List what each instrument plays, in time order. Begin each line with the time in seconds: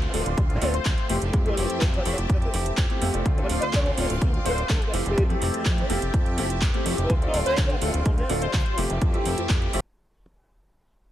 Already playing: clean electric guitar F3 A3 C4 F4, grand piano A3 C4 D4 F4 A4, string machine F4 D5 C6
0.02 closed hi-hat
0.13 analog synth bass D1, clean electric guitar F3 A3 C4 F4, grand piano A3 C4 D4 F4 A4, open hi-hat
0.25 analog synth bass D1, clean electric guitar A3 C4 F4, closed hi-hat
0.38 analog synth bass D2, kick, closed hi-hat
0.49 clean electric guitar A3 C4 F4, closed hi-hat
0.61 analog synth bass D1, clean electric guitar F3 A3 C4 F4, grand piano A3 C4 D4 F4 A4, open hi-hat
0.74 analog polysynth C5, closed hi-hat
0.85 analog synth bass D2, clean electric guitar F3 A3 F4, kick, clap, closed hi-hat
0.97 clean electric guitar A3 C4 F4, closed hi-hat
1.09 analog synth bass F1, clean electric guitar E3 A3 C4 G4, grand piano A3 C4 E4 F4 G4, string machine G4 E5 A5, open hi-hat
1.22 analog synth bass F1, closed hi-hat
1.33 analog synth bass F2, kick, closed hi-hat
1.45 grand piano A3 C4 E4 G4, closed hi-hat
1.57 analog synth bass F1, clean electric guitar E3 A3 C4 G4, open hi-hat
1.70 analog synth bass F2, closed hi-hat
1.81 analog synth bass F2, kick, clap, closed hi-hat
1.94 closed hi-hat
2.05 analog synth bass F1, clean electric guitar E3 A3 C4 G4, grand piano A3 C4 E4 F4 G4, open hi-hat
2.17 analog synth bass F1, clean electric guitar A3 C4 G4, closed hi-hat
2.30 analog synth bass F2, kick, closed hi-hat
2.41 clean electric guitar A3 C4 G4, closed hi-hat
2.53 analog synth bass F1, clean electric guitar E3 A3 C4 G4, open hi-hat
2.66 closed hi-hat
2.77 analog synth bass F2, clean electric guitar E3 A3 G4, kick, clap, closed hi-hat
2.89 grand piano A3 C4 E4 F4 G4, clean electric guitar A3 C4 G4, closed hi-hat
3.01 analog synth bass F1, grand piano A3 C4 E4 F4 G4, open hi-hat
3.13 analog synth bass F1, grand piano A3 C4 D4 F4 A4, clean electric guitar A3 C4 G4, closed hi-hat
3.25 analog synth bass D2, clean electric guitar A3 C4 F4, string machine F4 D5 C6, kick, closed hi-hat
3.37 grand piano A3 C4 D4 F4 A4, closed hi-hat
3.49 analog synth bass D1, clean electric guitar A3 C4 F4, open hi-hat
3.62 analog synth bass D2, analog polysynth C5, closed hi-hat
3.73 analog synth bass D2, clean electric guitar A3 C4 F4, kick, clap, closed hi-hat
3.86 closed hi-hat
3.97 analog synth bass D1, clean electric guitar A3 C4 F4, grand piano A3 C4 D4 F4 A4, open hi-hat
4.09 analog synth bass D1, clean electric guitar C4 F4, closed hi-hat
4.22 analog synth bass D2, kick, closed hi-hat
4.33 clean electric guitar C4 F4, closed hi-hat
4.45 analog synth bass D1, clean electric guitar A3 C4 F4, grand piano A3 C4 D4 F4 A4, analog polysynth C5, open hi-hat
4.58 closed hi-hat
4.69 analog synth bass D2, clean electric guitar A3 C4 F4, kick, clap, closed hi-hat
4.81 clean electric guitar C4 F4, closed hi-hat
4.93 analog synth bass F1, clean electric guitar E3 A3 C4 G4, grand piano A3 C4 E4 F4 G4, string machine G4 E5 A5, open hi-hat
5.06 analog synth bass F1, closed hi-hat
5.18 analog synth bass F2, kick, closed hi-hat
5.29 grand piano A3 C4 E4 G4, closed hi-hat
5.41 analog synth bass F1, clean electric guitar E3 A3 C4 G4, open hi-hat
5.54 closed hi-hat
5.65 analog synth bass F2, clean electric guitar E3 A3 C4 G4, kick, clap, closed hi-hat
5.78 closed hi-hat
5.89 analog synth bass F1, clean electric guitar E3 A3 C4 G4, grand piano A3 C4 E4 F4 G4, open hi-hat
6.01 analog synth bass F1, clean electric guitar A3 C4 G4, closed hi-hat
6.14 analog synth bass F2, kick, closed hi-hat
6.25 clean electric guitar A3 C4 G4, closed hi-hat
6.37 analog synth bass F1, clean electric guitar E3 A3 C4 G4, grand piano A3 C4 E4 F4 G4, open hi-hat
6.50 closed hi-hat
6.61 analog synth bass F2, clean electric guitar E3 A3 C4, kick, clap, closed hi-hat
6.73 grand piano A3 C4 E4 F4 G4, clean electric guitar A3 C4 G4, closed hi-hat
6.86 analog synth bass F1, grand piano A3 C4 E4 F4 G4, open hi-hat
6.97 analog synth bass F1, clean electric guitar A3 C4 G4, closed hi-hat
7.09 analog synth bass D2, clean electric guitar A3 C4 F4, string machine F4 D5 C6, kick, closed hi-hat
7.21 grand piano A3 C4 D4 F4 A4, closed hi-hat
7.33 analog synth bass D1, clean electric guitar A3 C4 F4, open hi-hat
7.46 analog synth bass D2, analog polysynth C5, closed hi-hat
7.57 analog synth bass D2, clean electric guitar F4, kick, clap, closed hi-hat
7.70 closed hi-hat
7.81 analog synth bass D1, clean electric guitar A3 C4 F4, grand piano A3 C4 D4 F4 A4, open hi-hat
7.93 analog synth bass D1, clean electric guitar C4 F4, closed hi-hat
8.06 analog synth bass D2, kick, closed hi-hat
8.17 clean electric guitar C4 F4, closed hi-hat
8.29 analog synth bass D1, clean electric guitar A3 C4 F4, grand piano A3 C4 D4 F4 A4, open hi-hat
8.42 analog polysynth C5, closed hi-hat
8.53 analog synth bass D2, clean electric guitar A3 C4 F4, kick, clap, closed hi-hat
8.65 clean electric guitar C4 F4, closed hi-hat
8.77 analog synth bass F1, clean electric guitar E3 A3 C4 G4, grand piano A3 C4 E4 F4 G4, string machine G4 E5 A5, open hi-hat
8.90 analog synth bass F1, closed hi-hat
9.02 analog synth bass F2, kick, closed hi-hat
9.13 grand piano A3 C4 E4 G4, closed hi-hat
9.25 analog synth bass F1, clean electric guitar E3 A3 C4 G4, open hi-hat
9.38 analog synth bass F2, closed hi-hat
9.49 analog synth bass F2, clean electric guitar E3, kick, clap, closed hi-hat
9.62 closed hi-hat
9.73 analog synth bass F1, clean electric guitar E3 A3 C4 G4, grand piano A3 C4 E4 F4 G4, open hi-hat